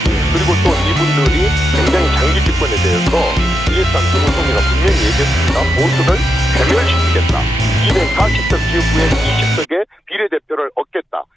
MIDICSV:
0, 0, Header, 1, 5, 480
1, 0, Start_track
1, 0, Tempo, 603622
1, 44, Time_signature, 4, 2, 24, 8
1, 7679, End_track
2, 0, Start_track
2, 0, Title_t, "Lead electric guitar"
2, 0, Program_c, 0, 29
2, 523, Note_on_c, 0, 73, 89
2, 762, Note_on_c, 0, 76, 95
2, 770, Note_off_c, 0, 73, 0
2, 985, Note_off_c, 0, 76, 0
2, 995, Note_on_c, 0, 78, 114
2, 1481, Note_off_c, 0, 78, 0
2, 1484, Note_on_c, 0, 76, 82
2, 1817, Note_off_c, 0, 76, 0
2, 2449, Note_on_c, 0, 72, 91
2, 2689, Note_on_c, 0, 76, 93
2, 2692, Note_off_c, 0, 72, 0
2, 2922, Note_off_c, 0, 76, 0
2, 2925, Note_on_c, 0, 77, 110
2, 3046, Note_off_c, 0, 77, 0
2, 3051, Note_on_c, 0, 76, 114
2, 3401, Note_off_c, 0, 76, 0
2, 3404, Note_on_c, 0, 77, 95
2, 3736, Note_off_c, 0, 77, 0
2, 4359, Note_on_c, 0, 83, 112
2, 4694, Note_off_c, 0, 83, 0
2, 4712, Note_on_c, 0, 81, 104
2, 4827, Note_off_c, 0, 81, 0
2, 4834, Note_on_c, 0, 79, 101
2, 5312, Note_off_c, 0, 79, 0
2, 5316, Note_on_c, 0, 76, 75
2, 5653, Note_off_c, 0, 76, 0
2, 6286, Note_on_c, 0, 84, 110
2, 6637, Note_off_c, 0, 84, 0
2, 6640, Note_on_c, 0, 83, 99
2, 6762, Note_off_c, 0, 83, 0
2, 6762, Note_on_c, 0, 81, 99
2, 7247, Note_on_c, 0, 78, 78
2, 7258, Note_off_c, 0, 81, 0
2, 7582, Note_off_c, 0, 78, 0
2, 7679, End_track
3, 0, Start_track
3, 0, Title_t, "Distorted electric guitar"
3, 0, Program_c, 1, 30
3, 34, Note_on_c, 1, 50, 102
3, 38, Note_on_c, 1, 57, 98
3, 41, Note_on_c, 1, 62, 104
3, 43, Note_on_c, 1, 66, 104
3, 509, Note_off_c, 1, 50, 0
3, 515, Note_off_c, 1, 62, 0
3, 518, Note_off_c, 1, 66, 0
3, 518, Note_on_c, 1, 50, 92
3, 520, Note_off_c, 1, 57, 0
3, 523, Note_on_c, 1, 57, 91
3, 525, Note_on_c, 1, 62, 111
3, 528, Note_on_c, 1, 66, 102
3, 745, Note_off_c, 1, 50, 0
3, 748, Note_off_c, 1, 62, 0
3, 754, Note_off_c, 1, 57, 0
3, 754, Note_off_c, 1, 66, 0
3, 754, Note_on_c, 1, 50, 89
3, 757, Note_on_c, 1, 57, 95
3, 758, Note_on_c, 1, 62, 94
3, 764, Note_on_c, 1, 66, 99
3, 984, Note_off_c, 1, 50, 0
3, 989, Note_off_c, 1, 57, 0
3, 992, Note_off_c, 1, 62, 0
3, 992, Note_off_c, 1, 66, 0
3, 994, Note_on_c, 1, 50, 100
3, 999, Note_on_c, 1, 57, 102
3, 1001, Note_on_c, 1, 62, 111
3, 1001, Note_on_c, 1, 66, 107
3, 1463, Note_off_c, 1, 50, 0
3, 1464, Note_off_c, 1, 57, 0
3, 1469, Note_off_c, 1, 62, 0
3, 1471, Note_off_c, 1, 66, 0
3, 1472, Note_on_c, 1, 50, 85
3, 1474, Note_on_c, 1, 57, 92
3, 1478, Note_on_c, 1, 62, 95
3, 1481, Note_on_c, 1, 66, 93
3, 1708, Note_off_c, 1, 50, 0
3, 1709, Note_off_c, 1, 57, 0
3, 1716, Note_off_c, 1, 62, 0
3, 1717, Note_off_c, 1, 66, 0
3, 1718, Note_on_c, 1, 50, 92
3, 1719, Note_on_c, 1, 57, 99
3, 1726, Note_on_c, 1, 62, 100
3, 1726, Note_on_c, 1, 66, 100
3, 1945, Note_off_c, 1, 50, 0
3, 1945, Note_off_c, 1, 57, 0
3, 1949, Note_off_c, 1, 62, 0
3, 1949, Note_off_c, 1, 66, 0
3, 1953, Note_on_c, 1, 53, 88
3, 1957, Note_on_c, 1, 57, 88
3, 1959, Note_on_c, 1, 60, 96
3, 1964, Note_on_c, 1, 65, 113
3, 2430, Note_off_c, 1, 53, 0
3, 2435, Note_off_c, 1, 57, 0
3, 2437, Note_off_c, 1, 65, 0
3, 2439, Note_on_c, 1, 53, 87
3, 2441, Note_off_c, 1, 60, 0
3, 2444, Note_on_c, 1, 57, 96
3, 2444, Note_on_c, 1, 60, 96
3, 2447, Note_on_c, 1, 65, 104
3, 2662, Note_off_c, 1, 53, 0
3, 2668, Note_off_c, 1, 57, 0
3, 2672, Note_on_c, 1, 53, 85
3, 2673, Note_off_c, 1, 65, 0
3, 2675, Note_off_c, 1, 60, 0
3, 2678, Note_on_c, 1, 57, 83
3, 2679, Note_on_c, 1, 60, 89
3, 2682, Note_on_c, 1, 65, 85
3, 2910, Note_off_c, 1, 53, 0
3, 2912, Note_off_c, 1, 57, 0
3, 2918, Note_off_c, 1, 65, 0
3, 2922, Note_off_c, 1, 60, 0
3, 2922, Note_on_c, 1, 57, 113
3, 2925, Note_on_c, 1, 60, 103
3, 2927, Note_on_c, 1, 65, 114
3, 3398, Note_off_c, 1, 57, 0
3, 3402, Note_off_c, 1, 65, 0
3, 3404, Note_on_c, 1, 53, 90
3, 3406, Note_off_c, 1, 60, 0
3, 3408, Note_on_c, 1, 57, 84
3, 3409, Note_on_c, 1, 60, 101
3, 3412, Note_on_c, 1, 65, 102
3, 3636, Note_off_c, 1, 53, 0
3, 3639, Note_off_c, 1, 57, 0
3, 3643, Note_off_c, 1, 65, 0
3, 3646, Note_on_c, 1, 53, 84
3, 3648, Note_off_c, 1, 60, 0
3, 3649, Note_on_c, 1, 57, 87
3, 3651, Note_on_c, 1, 60, 86
3, 3653, Note_on_c, 1, 65, 97
3, 3868, Note_off_c, 1, 53, 0
3, 3870, Note_off_c, 1, 57, 0
3, 3872, Note_off_c, 1, 65, 0
3, 3882, Note_on_c, 1, 48, 102
3, 3887, Note_on_c, 1, 52, 95
3, 3889, Note_on_c, 1, 55, 105
3, 3890, Note_off_c, 1, 60, 0
3, 3893, Note_on_c, 1, 60, 99
3, 3895, Note_on_c, 1, 64, 101
3, 4350, Note_off_c, 1, 48, 0
3, 4358, Note_off_c, 1, 55, 0
3, 4363, Note_off_c, 1, 52, 0
3, 4365, Note_off_c, 1, 60, 0
3, 4369, Note_off_c, 1, 64, 0
3, 4373, Note_on_c, 1, 64, 97
3, 4597, Note_on_c, 1, 48, 77
3, 4599, Note_on_c, 1, 52, 89
3, 4603, Note_on_c, 1, 55, 95
3, 4606, Note_off_c, 1, 64, 0
3, 4607, Note_on_c, 1, 60, 89
3, 4609, Note_on_c, 1, 64, 96
3, 4829, Note_off_c, 1, 48, 0
3, 4831, Note_off_c, 1, 52, 0
3, 4837, Note_off_c, 1, 55, 0
3, 4839, Note_on_c, 1, 48, 94
3, 4840, Note_off_c, 1, 60, 0
3, 4841, Note_off_c, 1, 64, 0
3, 4841, Note_on_c, 1, 52, 102
3, 4846, Note_on_c, 1, 55, 105
3, 4850, Note_on_c, 1, 60, 111
3, 4851, Note_on_c, 1, 64, 106
3, 5304, Note_off_c, 1, 48, 0
3, 5306, Note_off_c, 1, 52, 0
3, 5307, Note_off_c, 1, 55, 0
3, 5311, Note_off_c, 1, 60, 0
3, 5314, Note_on_c, 1, 48, 89
3, 5315, Note_off_c, 1, 64, 0
3, 5316, Note_on_c, 1, 52, 85
3, 5316, Note_on_c, 1, 55, 89
3, 5320, Note_on_c, 1, 60, 98
3, 5325, Note_on_c, 1, 64, 91
3, 5544, Note_off_c, 1, 48, 0
3, 5550, Note_off_c, 1, 52, 0
3, 5551, Note_off_c, 1, 55, 0
3, 5553, Note_on_c, 1, 48, 84
3, 5554, Note_off_c, 1, 60, 0
3, 5557, Note_off_c, 1, 64, 0
3, 5560, Note_on_c, 1, 52, 91
3, 5561, Note_on_c, 1, 55, 95
3, 5563, Note_on_c, 1, 60, 84
3, 5566, Note_on_c, 1, 64, 93
3, 5783, Note_off_c, 1, 48, 0
3, 5786, Note_off_c, 1, 52, 0
3, 5786, Note_off_c, 1, 55, 0
3, 5788, Note_off_c, 1, 60, 0
3, 5789, Note_off_c, 1, 64, 0
3, 5798, Note_on_c, 1, 45, 97
3, 5800, Note_on_c, 1, 52, 102
3, 5800, Note_on_c, 1, 57, 108
3, 5804, Note_on_c, 1, 60, 108
3, 5808, Note_on_c, 1, 64, 120
3, 6268, Note_off_c, 1, 45, 0
3, 6272, Note_off_c, 1, 52, 0
3, 6276, Note_off_c, 1, 60, 0
3, 6277, Note_on_c, 1, 45, 104
3, 6279, Note_off_c, 1, 64, 0
3, 6280, Note_off_c, 1, 57, 0
3, 6282, Note_on_c, 1, 52, 108
3, 6289, Note_on_c, 1, 64, 108
3, 6512, Note_off_c, 1, 45, 0
3, 6515, Note_off_c, 1, 52, 0
3, 6522, Note_on_c, 1, 45, 83
3, 6523, Note_off_c, 1, 64, 0
3, 6524, Note_on_c, 1, 52, 91
3, 6528, Note_on_c, 1, 57, 100
3, 6529, Note_on_c, 1, 60, 90
3, 6533, Note_on_c, 1, 64, 99
3, 6747, Note_off_c, 1, 45, 0
3, 6752, Note_off_c, 1, 52, 0
3, 6753, Note_off_c, 1, 57, 0
3, 6757, Note_on_c, 1, 45, 105
3, 6759, Note_off_c, 1, 60, 0
3, 6761, Note_off_c, 1, 64, 0
3, 6761, Note_on_c, 1, 52, 106
3, 6762, Note_on_c, 1, 57, 109
3, 6769, Note_on_c, 1, 60, 100
3, 6770, Note_on_c, 1, 64, 109
3, 7230, Note_off_c, 1, 45, 0
3, 7235, Note_off_c, 1, 52, 0
3, 7238, Note_off_c, 1, 57, 0
3, 7239, Note_on_c, 1, 45, 86
3, 7240, Note_off_c, 1, 60, 0
3, 7244, Note_off_c, 1, 64, 0
3, 7253, Note_on_c, 1, 64, 101
3, 7474, Note_off_c, 1, 45, 0
3, 7484, Note_on_c, 1, 45, 91
3, 7485, Note_on_c, 1, 52, 86
3, 7486, Note_off_c, 1, 64, 0
3, 7489, Note_on_c, 1, 57, 100
3, 7493, Note_on_c, 1, 60, 97
3, 7496, Note_on_c, 1, 64, 92
3, 7679, Note_off_c, 1, 45, 0
3, 7679, Note_off_c, 1, 52, 0
3, 7679, Note_off_c, 1, 57, 0
3, 7679, Note_off_c, 1, 60, 0
3, 7679, Note_off_c, 1, 64, 0
3, 7679, End_track
4, 0, Start_track
4, 0, Title_t, "Picked electric bass"
4, 0, Program_c, 2, 34
4, 46, Note_on_c, 2, 38, 104
4, 258, Note_off_c, 2, 38, 0
4, 286, Note_on_c, 2, 38, 106
4, 391, Note_off_c, 2, 38, 0
4, 401, Note_on_c, 2, 42, 92
4, 722, Note_off_c, 2, 42, 0
4, 759, Note_on_c, 2, 50, 104
4, 974, Note_off_c, 2, 50, 0
4, 1004, Note_on_c, 2, 38, 108
4, 1430, Note_off_c, 2, 38, 0
4, 1480, Note_on_c, 2, 37, 107
4, 1907, Note_off_c, 2, 37, 0
4, 1958, Note_on_c, 2, 41, 99
4, 2066, Note_off_c, 2, 41, 0
4, 2204, Note_on_c, 2, 41, 107
4, 2309, Note_off_c, 2, 41, 0
4, 2327, Note_on_c, 2, 53, 93
4, 2537, Note_off_c, 2, 53, 0
4, 2678, Note_on_c, 2, 53, 93
4, 2786, Note_off_c, 2, 53, 0
4, 2917, Note_on_c, 2, 41, 97
4, 3345, Note_off_c, 2, 41, 0
4, 3398, Note_on_c, 2, 38, 90
4, 3615, Note_off_c, 2, 38, 0
4, 3639, Note_on_c, 2, 36, 87
4, 3855, Note_off_c, 2, 36, 0
4, 3880, Note_on_c, 2, 36, 96
4, 4093, Note_off_c, 2, 36, 0
4, 4118, Note_on_c, 2, 36, 96
4, 4225, Note_off_c, 2, 36, 0
4, 4243, Note_on_c, 2, 40, 92
4, 4562, Note_off_c, 2, 40, 0
4, 4592, Note_on_c, 2, 48, 106
4, 4809, Note_off_c, 2, 48, 0
4, 4838, Note_on_c, 2, 36, 114
4, 5267, Note_off_c, 2, 36, 0
4, 5316, Note_on_c, 2, 40, 102
4, 5746, Note_off_c, 2, 40, 0
4, 5799, Note_on_c, 2, 33, 104
4, 5907, Note_off_c, 2, 33, 0
4, 6038, Note_on_c, 2, 33, 102
4, 6147, Note_off_c, 2, 33, 0
4, 6163, Note_on_c, 2, 45, 86
4, 6377, Note_off_c, 2, 45, 0
4, 6521, Note_on_c, 2, 45, 88
4, 6629, Note_off_c, 2, 45, 0
4, 6761, Note_on_c, 2, 33, 96
4, 7298, Note_off_c, 2, 33, 0
4, 7361, Note_on_c, 2, 45, 93
4, 7577, Note_off_c, 2, 45, 0
4, 7679, End_track
5, 0, Start_track
5, 0, Title_t, "Drums"
5, 45, Note_on_c, 9, 36, 127
5, 46, Note_on_c, 9, 46, 89
5, 124, Note_off_c, 9, 36, 0
5, 126, Note_off_c, 9, 46, 0
5, 289, Note_on_c, 9, 46, 68
5, 369, Note_off_c, 9, 46, 0
5, 524, Note_on_c, 9, 36, 91
5, 529, Note_on_c, 9, 46, 91
5, 539, Note_on_c, 9, 38, 122
5, 604, Note_off_c, 9, 36, 0
5, 609, Note_off_c, 9, 46, 0
5, 618, Note_off_c, 9, 38, 0
5, 768, Note_on_c, 9, 46, 64
5, 847, Note_off_c, 9, 46, 0
5, 1002, Note_on_c, 9, 36, 118
5, 1004, Note_on_c, 9, 46, 88
5, 1082, Note_off_c, 9, 36, 0
5, 1083, Note_off_c, 9, 46, 0
5, 1245, Note_on_c, 9, 46, 62
5, 1325, Note_off_c, 9, 46, 0
5, 1376, Note_on_c, 9, 38, 35
5, 1456, Note_off_c, 9, 38, 0
5, 1482, Note_on_c, 9, 46, 100
5, 1492, Note_on_c, 9, 38, 122
5, 1562, Note_off_c, 9, 46, 0
5, 1571, Note_off_c, 9, 38, 0
5, 1612, Note_on_c, 9, 38, 34
5, 1692, Note_off_c, 9, 38, 0
5, 1724, Note_on_c, 9, 46, 65
5, 1804, Note_off_c, 9, 46, 0
5, 1958, Note_on_c, 9, 36, 113
5, 1958, Note_on_c, 9, 46, 96
5, 2038, Note_off_c, 9, 36, 0
5, 2038, Note_off_c, 9, 46, 0
5, 2199, Note_on_c, 9, 46, 71
5, 2279, Note_off_c, 9, 46, 0
5, 2435, Note_on_c, 9, 46, 96
5, 2438, Note_on_c, 9, 36, 97
5, 2444, Note_on_c, 9, 38, 115
5, 2514, Note_off_c, 9, 46, 0
5, 2517, Note_off_c, 9, 36, 0
5, 2524, Note_off_c, 9, 38, 0
5, 2673, Note_on_c, 9, 46, 77
5, 2678, Note_on_c, 9, 36, 91
5, 2753, Note_off_c, 9, 46, 0
5, 2757, Note_off_c, 9, 36, 0
5, 2912, Note_on_c, 9, 46, 97
5, 2917, Note_on_c, 9, 36, 127
5, 2992, Note_off_c, 9, 46, 0
5, 2997, Note_off_c, 9, 36, 0
5, 3155, Note_on_c, 9, 46, 67
5, 3235, Note_off_c, 9, 46, 0
5, 3285, Note_on_c, 9, 38, 33
5, 3365, Note_off_c, 9, 38, 0
5, 3396, Note_on_c, 9, 46, 99
5, 3397, Note_on_c, 9, 36, 89
5, 3405, Note_on_c, 9, 38, 127
5, 3475, Note_off_c, 9, 46, 0
5, 3477, Note_off_c, 9, 36, 0
5, 3485, Note_off_c, 9, 38, 0
5, 3529, Note_on_c, 9, 38, 35
5, 3608, Note_off_c, 9, 38, 0
5, 3638, Note_on_c, 9, 46, 71
5, 3718, Note_off_c, 9, 46, 0
5, 3878, Note_on_c, 9, 49, 123
5, 3879, Note_on_c, 9, 36, 114
5, 3957, Note_off_c, 9, 49, 0
5, 3958, Note_off_c, 9, 36, 0
5, 4120, Note_on_c, 9, 46, 72
5, 4200, Note_off_c, 9, 46, 0
5, 4359, Note_on_c, 9, 36, 91
5, 4360, Note_on_c, 9, 46, 88
5, 4369, Note_on_c, 9, 38, 110
5, 4439, Note_off_c, 9, 36, 0
5, 4439, Note_off_c, 9, 46, 0
5, 4449, Note_off_c, 9, 38, 0
5, 4599, Note_on_c, 9, 46, 69
5, 4609, Note_on_c, 9, 38, 35
5, 4679, Note_off_c, 9, 46, 0
5, 4688, Note_off_c, 9, 38, 0
5, 4839, Note_on_c, 9, 36, 126
5, 4839, Note_on_c, 9, 46, 93
5, 4918, Note_off_c, 9, 36, 0
5, 4918, Note_off_c, 9, 46, 0
5, 5076, Note_on_c, 9, 46, 58
5, 5156, Note_off_c, 9, 46, 0
5, 5206, Note_on_c, 9, 38, 35
5, 5286, Note_off_c, 9, 38, 0
5, 5320, Note_on_c, 9, 46, 90
5, 5329, Note_on_c, 9, 38, 123
5, 5399, Note_off_c, 9, 46, 0
5, 5409, Note_off_c, 9, 38, 0
5, 5447, Note_on_c, 9, 38, 36
5, 5527, Note_off_c, 9, 38, 0
5, 5559, Note_on_c, 9, 46, 64
5, 5638, Note_off_c, 9, 46, 0
5, 5797, Note_on_c, 9, 46, 96
5, 5799, Note_on_c, 9, 36, 126
5, 5877, Note_off_c, 9, 46, 0
5, 5878, Note_off_c, 9, 36, 0
5, 6040, Note_on_c, 9, 46, 73
5, 6120, Note_off_c, 9, 46, 0
5, 6278, Note_on_c, 9, 46, 91
5, 6280, Note_on_c, 9, 36, 90
5, 6288, Note_on_c, 9, 38, 118
5, 6358, Note_off_c, 9, 46, 0
5, 6359, Note_off_c, 9, 36, 0
5, 6367, Note_off_c, 9, 38, 0
5, 6521, Note_on_c, 9, 36, 89
5, 6521, Note_on_c, 9, 46, 67
5, 6600, Note_off_c, 9, 46, 0
5, 6601, Note_off_c, 9, 36, 0
5, 6761, Note_on_c, 9, 36, 122
5, 6762, Note_on_c, 9, 46, 97
5, 6841, Note_off_c, 9, 36, 0
5, 6841, Note_off_c, 9, 46, 0
5, 7000, Note_on_c, 9, 46, 72
5, 7079, Note_off_c, 9, 46, 0
5, 7134, Note_on_c, 9, 38, 33
5, 7214, Note_off_c, 9, 38, 0
5, 7244, Note_on_c, 9, 36, 87
5, 7244, Note_on_c, 9, 46, 106
5, 7253, Note_on_c, 9, 38, 127
5, 7323, Note_off_c, 9, 46, 0
5, 7324, Note_off_c, 9, 36, 0
5, 7333, Note_off_c, 9, 38, 0
5, 7490, Note_on_c, 9, 46, 76
5, 7569, Note_off_c, 9, 46, 0
5, 7679, End_track
0, 0, End_of_file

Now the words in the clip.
예. 그리고 또 이분들이 굉장히 장기 집권에 대해서 이해찬 국무총리가 분명히 얘기했습니다. 보수를 음. 괴멸시키겠다. 네. 240석 지역구에 20석의 비례대표를 얻겠다.